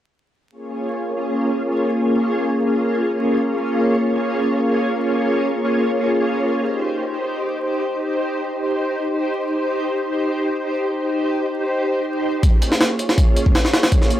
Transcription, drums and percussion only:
12.43 kick loud
12.43 closed hi-hat medium
12.62 closed hi-hat medium
12.72 snare soft
12.81 snare loud
12.81 closed hi-hat medium
12.99 closed hi-hat medium
13.09 snare soft
13.18 kick loud
13.18 closed hi-hat medium
13.36 closed hi-hat medium
13.46 kick medium
13.55 snare loud
13.55 closed hi-hat medium
13.65 snare medium
13.73 snare loud
13.73 closed hi-hat medium
13.83 snare loud
13.83 closed hi-hat medium
13.92 kick loud
13.92 closed hi-hat medium
14.02 snare soft
14.10 closed hi-hat medium

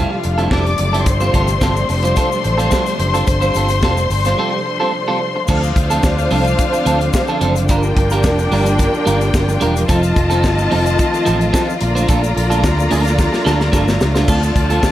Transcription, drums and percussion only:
0.23 closed hi-hat medium
0.38 closed hi-hat soft
0.51 kick loud
0.51 snare loud
0.66 closed hi-hat soft
0.78 closed hi-hat medium
0.94 closed hi-hat medium
1.06 kick loud
1.06 closed hi-hat medium
1.06 shaker medium
1.21 shaker medium
1.34 kick medium
1.34 closed hi-hat medium
1.34 shaker soft
1.47 closed hi-hat soft
1.47 shaker medium
1.61 kick loud
1.61 snare loud
1.61 shaker medium
1.76 closed hi-hat soft
1.76 shaker medium
1.89 open hi-hat medium
1.89 shaker medium
2.03 closed hi-hat medium
2.03 shaker medium
2.16 kick loud
2.16 closed hi-hat medium
2.16 shaker medium
2.32 shaker medium
2.44 closed hi-hat medium
2.59 closed hi-hat soft
2.59 shaker soft
2.71 kick loud
2.71 snare loud
2.71 shaker medium
2.86 closed hi-hat soft
2.86 shaker medium
3.00 closed hi-hat medium
3.14 closed hi-hat soft
3.14 shaker medium
3.27 kick loud
3.27 closed hi-hat medium
3.27 shaker medium
3.42 shaker medium
3.54 closed hi-hat medium
3.54 shaker medium
3.69 closed hi-hat soft
3.69 shaker medium
3.82 kick loud
3.82 snare loud
3.82 shaker medium
3.97 closed hi-hat soft
3.97 shaker medium
4.11 open hi-hat medium
4.11 shaker medium
4.25 snare soft
4.25 closed hi-hat soft
4.25 shaker medium
5.48 kick loud
5.48 crash medium
5.48 shaker medium
5.63 shaker medium
5.76 kick loud
5.76 closed hi-hat medium
5.90 closed hi-hat soft
5.90 shaker medium
6.03 kick loud
6.03 snare loud
6.03 shaker medium
6.18 closed hi-hat soft
6.18 shaker medium
6.31 open hi-hat medium
6.44 closed hi-hat soft
6.44 shaker medium
6.59 kick loud
6.59 closed hi-hat medium
6.59 shaker medium
6.73 closed hi-hat soft
6.73 shaker medium
6.86 closed hi-hat medium
6.86 shaker medium
7.00 closed hi-hat soft
7.00 shaker medium
7.13 kick loud
7.13 snare loud
7.13 shaker loud
7.27 shaker medium
7.41 closed hi-hat medium
7.56 closed hi-hat medium
7.56 shaker medium
7.69 kick loud
7.69 closed hi-hat medium
7.69 shaker medium
7.83 shaker medium
7.97 kick loud
7.97 closed hi-hat medium
8.10 closed hi-hat soft
8.10 shaker medium
8.23 kick loud
8.23 snare loud
8.23 shaker medium
8.39 closed hi-hat soft
8.39 shaker medium
8.52 open hi-hat medium
8.66 closed hi-hat medium
8.66 shaker medium
8.79 kick loud
8.79 closed hi-hat medium
8.79 shaker medium
8.94 shaker medium
9.07 closed hi-hat medium
9.07 shaker medium
9.21 closed hi-hat soft
9.21 shaker soft
9.34 kick loud
9.34 snare loud
9.34 shaker loud
9.49 closed hi-hat soft
9.49 shaker medium
9.61 closed hi-hat medium
9.76 closed hi-hat soft
9.76 shaker medium
9.89 kick loud
9.89 closed hi-hat medium
9.89 shaker medium
10.03 closed hi-hat soft
10.03 shaker medium
10.16 kick loud
10.16 closed hi-hat medium
10.30 closed hi-hat soft
10.30 shaker medium
10.44 kick loud
10.44 snare loud
10.44 shaker medium
10.58 closed hi-hat soft
10.58 shaker medium
10.71 open hi-hat medium
10.86 closed hi-hat medium
10.86 shaker medium
10.99 kick loud
10.99 closed hi-hat medium
10.99 shaker medium
11.14 closed hi-hat soft
11.14 shaker medium
11.26 closed hi-hat medium
11.26 shaker medium
11.41 closed hi-hat soft
11.41 shaker medium
11.54 kick loud
11.54 snare loud
11.54 shaker loud
11.70 shaker medium
11.81 closed hi-hat medium
11.96 closed hi-hat soft
11.96 shaker medium
12.08 kick loud
12.08 closed hi-hat medium
12.08 shaker medium
12.24 closed hi-hat soft
12.24 shaker medium
12.37 closed hi-hat medium
12.51 closed hi-hat soft
12.51 shaker medium
12.64 kick loud
12.64 snare loud
12.64 shaker medium
12.79 closed hi-hat soft
12.79 shaker medium
12.91 open hi-hat medium
12.91 shaker medium
13.05 snare soft
13.05 closed hi-hat soft
13.05 shaker medium
13.19 kick loud
13.19 snare medium
13.19 shaker medium
13.33 snare medium
13.33 shaker medium
13.47 snare medium
13.47 shaker medium
13.60 snare medium
13.60 shaker soft
13.73 kick loud
13.73 snare medium
13.73 shaker loud
13.88 snare medium
13.88 shaker medium
14.01 snare loud
14.01 shaker medium
14.16 snare medium
14.16 shaker medium
14.28 kick loud
14.28 crash medium
14.28 shaker medium
14.43 closed hi-hat soft
14.43 shaker medium
14.56 kick loud
14.56 closed hi-hat medium
14.70 closed hi-hat soft
14.70 shaker medium
14.83 kick loud
14.83 snare loud
14.83 shaker medium

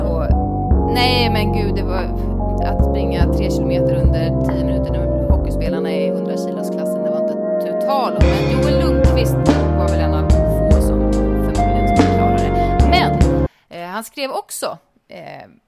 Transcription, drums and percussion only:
0.30 kick medium
0.30 closed hi-hat medium
0.71 kick loud
0.71 closed hi-hat medium
1.13 closed hi-hat soft
1.55 closed hi-hat medium
1.96 finger snap loud
1.96 closed hi-hat medium
2.37 closed hi-hat medium
2.79 kick medium
2.79 closed hi-hat medium
3.21 kick medium
3.21 closed hi-hat medium
3.62 closed hi-hat medium
4.04 kick medium
4.04 closed hi-hat medium
4.46 finger snap loud
4.46 closed hi-hat medium
4.88 closed hi-hat medium
5.30 kick medium
5.30 closed hi-hat medium
8.21 kick medium
8.21 crash medium
8.63 closed hi-hat medium
9.04 kick loud
9.04 closed hi-hat medium
9.46 snare loud
9.46 closed hi-hat medium
9.88 closed hi-hat medium
10.30 kick medium
10.30 closed hi-hat medium
10.71 kick loud
10.71 closed hi-hat medium
11.13 closed hi-hat medium
11.55 closed hi-hat medium
11.96 snare loud
11.96 closed hi-hat medium
12.38 closed hi-hat medium
12.80 kick medium
12.80 closed hi-hat medium
13.21 kick loud
13.21 closed hi-hat medium

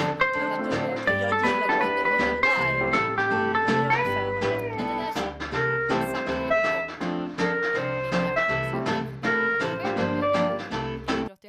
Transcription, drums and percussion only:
0.35 brush sweep soft
0.71 snare medium
0.71 hi-hat pedal medium
0.96 snare soft
1.08 brush sweep soft
1.45 snare medium
1.45 hi-hat pedal medium
1.70 snare soft
1.82 brush sweep soft
2.19 snare medium
2.19 hi-hat pedal medium
2.43 snare soft
2.56 brush sweep medium
2.93 snare medium
2.93 hi-hat pedal medium
3.18 snare soft
3.31 brush sweep medium
3.68 snare medium
3.68 hi-hat pedal medium
3.91 snare soft
4.04 brush sweep medium
4.41 snare medium
4.41 hi-hat pedal soft
4.79 brush sweep medium
5.15 snare medium
5.15 hi-hat pedal medium
5.40 snare soft
5.53 brush sweep soft
5.53 snare soft
5.90 snare medium
5.90 hi-hat pedal soft
6.14 snare soft
6.27 brush sweep medium
6.27 snare soft
6.64 snare medium
6.64 hi-hat pedal medium
6.88 snare soft
7.01 brush sweep medium
7.01 snare soft
7.38 snare medium
7.38 hi-hat pedal medium
7.62 snare soft
7.75 brush sweep soft
7.75 snare soft
8.12 snare medium
8.12 hi-hat pedal medium
8.36 snare soft
8.49 brush sweep soft
8.49 snare soft
8.86 snare medium
8.86 hi-hat pedal soft
9.23 brush sweep soft
9.23 snare soft
9.60 snare medium
9.60 hi-hat pedal medium
9.84 snare soft
9.97 brush sweep soft
9.97 snare soft
10.34 snare medium
10.34 hi-hat pedal soft
10.58 snare soft
10.71 brush sweep medium
10.71 snare soft
11.08 snare medium
11.08 hi-hat pedal medium

